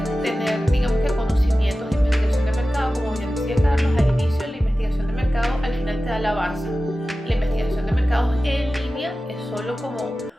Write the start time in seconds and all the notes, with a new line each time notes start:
Already playing: E1 E3 G3 D4 G4 D5 E5 F#5
0.05 D4 A4, closed hi-hat
0.26 G4, closed hi-hat
0.47 G3, clap, closed hi-hat
0.68 E1 D4 B4, kick, closed hi-hat
0.88 A4 E5, closed hi-hat
1.09 G4, cross-stick, closed hi-hat
1.29 B1 B2 A3 D4 A4 D5, kick, closed hi-hat
1.50 A4 E5, closed hi-hat
1.71 closed hi-hat
1.92 B1 D4 D5, kick, closed hi-hat
2.12 A4, clap, closed hi-hat
2.33 C5 A5, closed hi-hat
2.54 closed hi-hat
2.74 A4, closed hi-hat
2.95 A5, closed hi-hat
3.16 D4, closed hi-hat
3.36 A4 B4, closed hi-hat
3.56 D2 A4, kick, closed hi-hat
3.78 D4, clap, closed hi-hat
3.98 B2 A4 D5, kick, closed hi-hat
4.09 cross-stick
4.19 D2 A5, closed hi-hat
4.40 cross-stick, closed hi-hat
4.60 E1 E3 G3 D4 E4 G4 D5 F#5 G5
4.81 D4 D5
5.22 E1 G3 C5
5.43 D4, clap
5.64 B4 E5
6.06 D4
6.26 E5
6.47 G3
6.67 D4 A4
6.88 G4
7.09 G3, clap
7.30 E1 D4 B4
7.50 A4 E5
7.71 G4
7.92 B1 B2 A3 D4 A4 B5
8.12 A4 E5
8.54 D4 D5
8.74 A4, clap
8.95 C5 A5
9.36 A4
9.57 A5, closed hi-hat
9.78 D4, closed hi-hat
9.98 A4 B4, closed hi-hat
10.18 A4, closed hi-hat